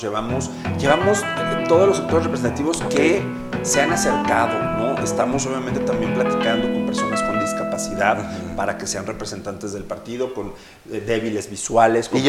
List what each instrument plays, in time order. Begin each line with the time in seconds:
0.29 steel-string acoustic guitar E2, clean electric guitar E2 B2, upright bass E2, cajon bass
0.50 muted upright bass stroke, cajon slap
0.64 clean electric guitar E2 B2, upright bass F#2, steel-string acoustic guitar E3 G#3 B3 E4, cajon slap
0.85 clean electric guitar E2 B2 B4, steel-string acoustic guitar B3 E4, muted upright bass stroke, cajon slap
1.01 clean electric guitar E2 C#3 G4, upright bass G#2, steel-string acoustic guitar B2, cajon bass
1.22 clean electric guitar E4, muted upright bass stroke, cajon slap
1.36 clean electric guitar E2 B2 E4, upright bass B2, steel-string acoustic guitar E3 G#3 B3 E4, cajon slap
1.58 clean electric guitar E2 B2 E4, steel-string acoustic guitar B3 E4, muted upright bass stroke, cajon slap
1.73 steel-string acoustic guitar E2, clean electric guitar E2 B2, upright bass G#2, cajon bass
1.94 muted upright bass stroke, cajon slap
2.08 clean electric guitar E2 B2, upright bass F#2, steel-string acoustic guitar E3 G#3 B3 E4, cajon slap
2.30 clean electric guitar E2 B2, steel-string acoustic guitar B3 E4, muted upright bass stroke
2.45 clean electric guitar E2 C#3, upright bass E2, steel-string acoustic guitar B2, cajon bass
2.66 muted upright bass stroke, cajon slap
2.80 upright bass C#2, clean electric guitar E2 B2, steel-string acoustic guitar E3 G#3 B3 E4, cajon bass, cajon slap
3.02 clean electric guitar E2 B2, steel-string acoustic guitar B3 E4, muted upright bass stroke, cajon slap
3.16 upright bass B1, clean electric guitar B2 F#3, steel-string acoustic guitar B2, cajon bass
3.38 muted upright bass stroke, cajon slap
3.52 upright bass A1, clean electric guitar B2 F#3, steel-string acoustic guitar D#3 A3 B3 F#4, cajon slap
3.73 clean electric guitar B2 F#3 B4, steel-string acoustic guitar B3 F#4, muted upright bass stroke, cajon slap
3.88 upright bass B1, steel-string acoustic guitar G#2, clean electric guitar B2 G#3 G4, cajon bass
4.10 clean electric guitar D4, muted upright bass stroke, cajon slap
4.24 upright bass F#1, steel-string acoustic guitar F#2, clean electric guitar B2 F#3 D4, cajon slap
4.46 clean electric guitar B2 F#3 E4, muted upright bass stroke, cajon slap
4.60 upright bass E1, steel-string acoustic guitar E2, clean electric guitar E2 B2, cajon bass
4.82 muted upright bass stroke, cajon slap
4.96 upright bass G#1, clean electric guitar E2 B2, steel-string acoustic guitar E3 G#3 B3 E4, cajon slap
5.18 clean electric guitar E2 B2, steel-string acoustic guitar B3 E4, muted upright bass stroke, cajon slap
5.33 clean electric guitar E2 C#3, steel-string acoustic guitar B2, cajon bass, cajon slap
5.54 muted upright bass stroke, cajon slap
5.68 upright bass B1, clean electric guitar E2 B2, steel-string acoustic guitar E3 G#3 B3 E4, cajon bass, cajon slap
5.81 cajon slap
5.90 clean electric guitar E2 B2, muted upright bass stroke, cajon slap
5.93 cajon slap
6.03 steel-string acoustic guitar E2 B2 E3 G#3 B3 E4, upright bass E2, clean electric guitar E3 G#3 B3 E4 G#4, cajon bass
6.26 clean electric guitar G#4
6.41 clean electric guitar B4
6.98 clean electric guitar C#5
7.13 clean electric guitar E5
7.34 clean electric guitar E5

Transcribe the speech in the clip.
llevamos, llevamos eh, todos los sectores representativos que se han acercado, ¿no? Estamos obviamente también platicando con personas con discapacidad para que sean representantes del partido, con eh, débiles visuales. ¿Y